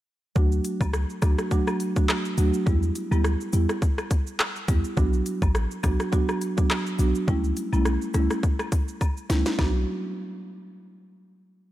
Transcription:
0.36 808-style bass D2, marimba F#3 A3 D4 F#4, kick, shaker
0.52 shaker
0.64 closed hi-hat, cabasa, shaker
0.81 808-style bass C#2, kick, high woodblock, shaker
0.93 cross-stick, shaker
1.10 shaker
1.22 808-style bass D2, marimba F#3 A3 D4 F#4, kick, cross-stick, closed hi-hat, cabasa, high woodblock, shaker
1.38 cross-stick, shaker
1.51 marimba F#3 A3 D4 F#4, kick, shaker
1.67 cross-stick, high woodblock, shaker
1.80 closed hi-hat, cabasa, shaker
1.96 marimba F#3 A3 D4 F#4, kick, shaker
2.09 cross-stick, clap, high woodblock, shaker
2.25 shaker
2.38 808-style bass D2, marimba F#3 A3 D4 F#4, closed hi-hat, cabasa, shaker
2.54 shaker
2.66 808-style bass E2, marimba G3 B3 E4 G4, kick, shaker
2.83 shaker
2.95 closed hi-hat, cabasa, shaker
3.11 808-style bass D2, marimba G3 B3 E4 G4, high woodblock, shaker
3.24 cross-stick, shaker
3.41 shaker
3.53 808-style bass E2, marimba G3 B3 E4 G4, closed hi-hat, cabasa, shaker
3.69 cross-stick, shaker
3.82 kick, shaker
3.98 cross-stick, high woodblock, shaker
4.11 kick, closed hi-hat, cabasa, shaker
4.27 shaker
4.40 cross-stick, clap, high woodblock, shaker
4.56 shaker
4.68 808-style bass E2, marimba G3 B3 E4 G4, kick, closed hi-hat, cabasa, shaker
4.84 shaker
4.97 808-style bass B1, marimba F#3 B3 D4 F#4, kick, shaker
5.13 shaker
5.26 closed hi-hat, cabasa, shaker
5.42 808-style bass A1, kick, high woodblock, shaker
5.55 cross-stick, shaker
5.71 shaker
5.83 808-style bass B1, marimba F#3 B3 D4 F#4, kick, cross-stick, closed hi-hat, cabasa, high woodblock, shaker
6.00 cross-stick, shaker
6.12 marimba F#3 B3 D4 F#4, kick, shaker
6.29 cross-stick, high woodblock, shaker
6.41 closed hi-hat, cabasa, shaker
6.57 marimba F#3 B3 D4 F#4, kick, shaker
6.70 cross-stick, clap, high woodblock, shaker
6.87 shaker
6.98 808-style bass B1, marimba F#3 B3 D4 F#4, closed hi-hat, cabasa, shaker
7.15 shaker
7.28 808-style bass C#2, marimba G3 A3 C#4 E4, kick, shaker
7.44 shaker
7.57 closed hi-hat, cabasa, shaker
7.72 808-style bass B1, marimba G3 A3 C#4 E4, high woodblock, shaker
7.85 cross-stick, shaker
8.02 shaker
8.14 808-style bass C#2, marimba G3 A3 C#4 E4, cross-stick, closed hi-hat, cabasa, shaker
8.31 cross-stick, shaker
8.43 kick, shaker
8.59 cross-stick, high woodblock, shaker
8.72 kick, closed hi-hat, cabasa, shaker
8.88 shaker
9.01 kick, high woodblock, shaker
9.17 shaker
9.30 808-style bass C#2, marimba G3 A3 C#4 E4, snare, closed hi-hat, cabasa, shaker
9.46 snare, shaker
9.58 808-style bass B1, marimba F#3 B3 D4 F#4, kick, snare, high woodblock

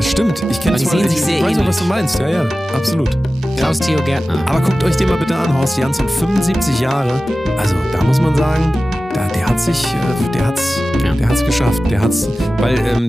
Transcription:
Already playing: trumpet C#5
0.05 high timbale
0.11 upright bass D#2, upright piano A#3 A#4 C#5, high bongo, high conga, short guiro, claves
0.18 high timbale
0.29 high bongo, high conga, high timbale, long guiro
0.42 low timbale
0.48 upright piano G3 G4 G5, high bongo, high conga
0.66 upright bass F2, trumpet D#5, high bongo, low bongo, high conga, low timbale, short guiro, claves
0.80 low timbale
0.85 upright piano F3 F4 F5, trumpet C5, high conga, short guiro
0.92 low timbale
1.03 high bongo, high conga, high timbale, long guiro, claves
1.21 upright piano A3 A4 C5, trumpet G4, high bongo, high conga, high timbale
1.40 high bongo, high conga, short guiro
1.58 upright bass F#2, upright piano F#3 F#4 F#5, trumpet G#4, high bongo, high conga, high timbale, short guiro
1.77 high bongo, high conga, high timbale, long guiro, claves
1.95 upright piano A3 A4 C5, trumpet F#4, high bongo, high conga
2.14 upright bass G2, upright piano A3 A4 C5, high bongo, low bongo, high conga, high timbale, short guiro
2.32 trumpet D5, high conga, short guiro
2.50 upright piano G3 G4 G5, high bongo, high timbale, long guiro, claves
2.69 upright piano A#3 A#4 D5, high bongo, high conga, high timbale
2.88 high bongo, high conga, short guiro
3.05 upright bass C2, upright piano A#3 A#4 C5, high bongo, high conga, high timbale, short guiro, claves
3.24 high bongo, high conga, long guiro
3.43 upright piano G3 G4 G5, high bongo, high conga, high timbale
3.60 upright bass F2, trumpet C#5, high bongo, low bongo, high conga, high timbale, short guiro, claves
3.79 upright piano F3 F4 F5, trumpet C5, short guiro
3.98 high bongo, high conga, high timbale, long guiro, claves
4.16 upright piano A3 A4 C5, high bongo, high conga, high timbale
4.34 trumpet G4, high bongo, high conga, short guiro
4.52 upright bass C2, upright piano F3 F4 F5, trumpet A4, high bongo, high conga, high timbale, short guiro
4.71 high bongo, high conga, high timbale, long guiro, claves
4.89 upright piano A3 A4 C5, high bongo, high conga
5.07 upright bass F2, upright piano A3 A4 C5, high bongo, low bongo, high conga, high timbale, short guiro
5.26 high conga, short guiro
5.44 upright piano F3 F4 F5, trumpet F4, high bongo, high conga, high timbale, long guiro, claves
5.62 upright piano G#3 G#4 C5, trumpet G#4, high bongo, high conga, high timbale
5.81 trumpet A#4, high bongo, high conga, short guiro
5.99 upright bass A#1, upright piano G#3 G#4 A#4, low bongo, high conga, high timbale, short guiro, claves
6.17 trumpet G#4, low bongo, high conga, long guiro
6.36 upright piano F3 F4 F5, low bongo, high conga, high timbale
6.54 upright bass D#2, trumpet F4, low bongo, high conga, high timbale, low timbale, short guiro, claves
6.73 upright piano D#3 D#4 D#5, low bongo, short guiro
6.91 trumpet G4, high bongo, high conga, high timbale, long guiro, claves
7.09 upright piano G3 G4 A#4, high bongo, high conga, high timbale
7.27 upright piano G3 G4 A#4, trumpet C5, high bongo, high conga, short guiro
7.45 upright bass A#1, upright piano D#3 D#4 D#5, high bongo, high conga, high timbale, short guiro
7.64 trumpet A4, high bongo, high conga, high timbale, long guiro, claves
7.82 upright piano G3 G4 A#4, high bongo, high conga
8.00 upright bass C2, upright piano D#3 D#4 D#5, trumpet A#4, high bongo, low bongo, high conga, high timbale, short guiro
8.19 high conga, short guiro
8.37 upright piano D#3 D#4 D#5, trumpet G#4, high bongo, high timbale, long guiro, claves
8.56 high bongo, high conga, high timbale
8.74 upright piano F#3 F#4 A#4, trumpet F#4, high bongo, high conga, short guiro
8.92 upright bass F2, high bongo, high conga, high timbale, short guiro, claves
9.10 upright piano D#3 D#4 D#5, high bongo, high conga, long guiro
9.29 upright piano A3 A4 C5, high bongo, high conga, high timbale
9.47 upright bass A#1, trumpet F4, high bongo, low bongo, high conga, high timbale, short guiro, claves
9.66 upright piano C#3 C#4 C#5, high conga, short guiro
9.84 trumpet G4, high bongo, high conga, high timbale, long guiro, claves
10.02 upright piano F3 F4 G#4, high bongo, high conga, high timbale
10.20 upright piano F3 F4 G#4, trumpet G#4, high bongo, high conga, short guiro
10.38 upright bass F2, upright piano C#3 C#4 C#5, high bongo, high conga, high timbale, short guiro
10.57 trumpet C#5, high bongo, high conga, high timbale, long guiro, claves
10.76 upright piano F3 F4 G#4, high bongo, high conga
10.93 upright bass B1, upright piano C#3 C#4 C#5, high bongo, low bongo, high conga, high timbale, low timbale, short guiro
11.12 high conga, short guiro
11.30 upright piano D3 D4 D5, trumpet D5, high bongo, high conga, high timbale, long guiro, claves
11.48 trumpet B4, high bongo, high conga, high timbale
11.67 upright piano F3 F4 A4, high bongo, high conga, high timbale, short guiro
11.85 upright bass E2, high bongo, high conga, high timbale, short guiro, claves
12.03 upright piano D3 D4 D5, high bongo, high conga, low timbale, long guiro
12.21 upright bass A#1, upright piano G#3 G#4 C5, high bongo
12.39 upright bass A1, trumpet E4, high bongo, low bongo, low conga, low timbale, short guiro, claves
12.58 upright piano C3 C4 C5, low conga, low timbale, short guiro
12.76 trumpet G4, high bongo, high conga, high timbale, long guiro, claves
12.95 upright piano E3 E4 G4, high bongo, high conga, high timbale

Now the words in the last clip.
stimmt. Ich kenne zwar, sehen ich, sich sehr ich weiß auch, ähnlich. was du meinst. Ja, ja, absolut. Ja. Klaus Theo Gärtner. Aber guckt euch den mal bitte an, Horst Jansson, 75 Jahre. Also, da muss man sagen, da, der hat sich, äh, der hat's, Ja. der hat's geschafft. Der hat's, weil, ähm,